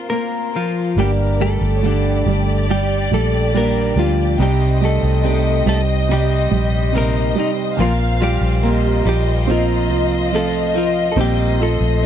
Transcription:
Already playing: A#3 F4 A#4 C5 F5 C6
0.10 A#3 C4 F4 A#4
0.54 F3 C4 F4 A#4
0.96 G1 G2 D3 G3 A#3 D4 G4 A#4 D5 G5 D6
1.00 G4
1.40 G3 A3 D4 G4 A4
1.61 G1
1.75 C#5
1.82 G2 D3 G3 D4 G4 D5
2.25 G1 G3 D4 G4
2.68 G3 D4 G4
3.11 A#1 G3 A3 A4
3.54 G2 D3 G3 A#3 D4 G4 A#4
3.96 D2 F3 G3 A#3 D4 F4 G4
4.38 C2 C3 G3 C4 D#4 G4 C5 D#5 D#6
4.42 G4
4.81 G3 A3 C4 D#4 G4
4.85 A4
5.03 C2
5.23 C3 G3 C4 D#4 G4
5.66 C2 G3 A3 C4 D#4 G4 A4
6.09 C3 G3 C4 D#4 G4
6.13 G4
6.51 A#1 G3
6.93 C3 G3 A#3 C4 D#4 G4
6.98 A#4
7.35 G3 C4 D#4 G4 D#5
7.40 D#4
7.77 A#1 A#2 F3 A#3 C4 F4 A#4 F5 C6
7.82 F4
8.20 G3 C4 F4 G4 A#4
8.41 A#1
8.62 A#3 C4 F4 A#4 D#5
9.05 A#1 G3 C4 F4 A#4
9.09 G4
9.47 F3 A#3 C4 F4 A#4
9.51 F4
9.89 C2 F4
10.32 F3 A3 C4 F4 A4
10.74 F3 C4 F4 A#4
11.12 A4
11.16 A#1 G3 A#3 C4 F4 A#4 D#5
11.21 G4
11.60 A3 C4 F4 A4
11.81 A#1
12.03 C4

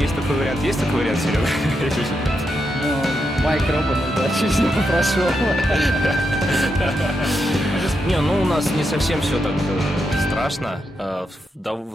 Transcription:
0.00 G2 E3, kick, open hi-hat
0.22 G1 G2 D3, open hi-hat
0.56 G1, open hi-hat
0.78 G1 G2 D3, snare
1.13 E2 G2 D3, snare
1.25 snare
1.35 D2 D3 A3, kick, open hi-hat
1.69 D2, open hi-hat
1.91 D2 D3 B3, snare, open hi-hat
2.26 D2 D3 B3 E5, kick, open hi-hat
2.47 D2 D3 A3 F#5, open hi-hat
2.82 F#5, open hi-hat
3.03 D2 D3 A3 F#5, snare, open hi-hat
3.38 D2 D3 A3, kick, open hi-hat
3.60 C2 C3 G3 E5, kick, open hi-hat
3.95 open hi-hat
4.16 G2 C3 A3 E5, snare, open hi-hat
4.50 C3 A3 E5, kick, open hi-hat
4.62 snare
4.72 C2 C3 G3 G5, open hi-hat
5.07 C2, open hi-hat
5.18 F5, snare
5.28 C2 C3 G3 A5, snare, open hi-hat
5.63 C2 C3 G3 G5, kick, open hi-hat
5.85 G1 G2 D3, kick, open hi-hat
6.20 G1, open hi-hat
6.41 G1 G2 E3, snare, open hi-hat
6.75 G1 G2 E3, kick, open hi-hat
6.97 G1 G2 D3, open hi-hat
7.32 open hi-hat
7.44 snare
7.53 G1 G2 D3, snare, open hi-hat
7.88 G1 G2 D3, kick, open hi-hat
8.09 G1 G2 D3, kick, open hi-hat
8.45 open hi-hat
8.65 D2 G2 E3, snare, open hi-hat
9.00 G2 E3, kick, open hi-hat
9.12 snare
9.21 G1 G2 D3, snare
9.56 G1, snare
9.77 G1 G2 D3, snare
9.97 snare
10.12 G1 G2 D3 G3 G5, kick, crash

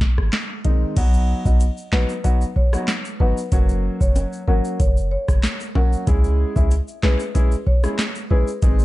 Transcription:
0.01 kick, snare, closed hi-hat
0.18 G#1, cross-stick
0.33 snare, clap, closed hi-hat
0.64 D#3 G#3 C4 D#4, kick, closed hi-hat
0.97 B1 F#3 B3 D#4 F#4, kick, closed hi-hat, crash, shaker
1.13 shaker
1.45 B1 F#3 B3 D#4 F#4 D#5, kick, shaker
1.60 closed hi-hat, shaker
1.77 shaker
1.92 A#1 F#3 B3 D#4 F#4 B4, snare, clap
2.09 shaker
2.24 F#3 B3 D#4 F#4, kick, closed hi-hat, shaker
2.41 shaker
2.56 C#5, kick
2.73 F#3 B3 D#4 F#4, cross-stick, shaker
2.88 snare, clap, closed hi-hat, shaker
3.05 shaker
3.20 G#1 F#3 B3 D#4 F#4 B4
3.37 shaker
3.52 F#1 F#3 A#3 C#4 F#4, kick, closed hi-hat, shaker
3.69 shaker
4.01 F#1 C#5, kick, shaker
4.16 closed hi-hat, high timbale, shaker
4.33 shaker
4.48 G#1 F#3 A#3 C#4 F#4 A#4
4.65 shaker
4.80 F#1 C#5, kick, closed hi-hat, shaker
4.97 shaker
5.11 C#5
5.28 F#1, kick, cross-stick, shaker
5.43 snare, clap, closed hi-hat, shaker
5.60 shaker
5.75 F#3 A#3 C#4 F#4, kick, high timbale
5.93 shaker
6.07 C#2 G#3 C#4 E4 G#4, kick, closed hi-hat, shaker
6.24 shaker
6.56 C#2 G#3 C#4 E4 G#4 E5, kick, shaker
6.71 closed hi-hat, shaker
6.88 shaker
7.03 B1 G#3 C#4 E4 G#4 B4, snare, clap
7.20 shaker
7.34 G#3 C#4 E4 G#4, kick, closed hi-hat, shaker
7.52 shaker
7.67 C#5, kick
7.83 G#3 C#4 E4 G#4, cross-stick, shaker
7.98 snare, clap, closed hi-hat, shaker
8.15 shaker
8.31 A#1 G#3 C#4 E4 G#4 B4
8.48 shaker
8.62 G#1 G#3 C4 D#4 G#4, kick, closed hi-hat, shaker
8.79 shaker

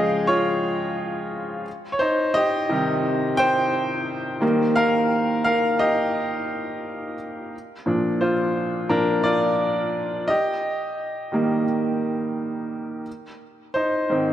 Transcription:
Already playing: C#3 F3 G#3 G#4 C#5 D#5 F5 G5
0.27 F4 C#5
1.92 C#5
1.99 D#4 C5
2.34 G4 D#5
2.69 C3 D#3 G3
3.37 C5 G5
4.41 D#3 G3 A#3
4.76 A#4 F5
5.44 A#4 F5
5.79 G4 D#5
7.86 A#2 F3 D4
8.21 F4 C5
8.89 A#2 F3 D4 A#4
9.24 F4 D5
10.28 G4 D#5
11.32 D#3 G3 A#3
13.74 D#4 C5
14.10 G#2 D#3 C4

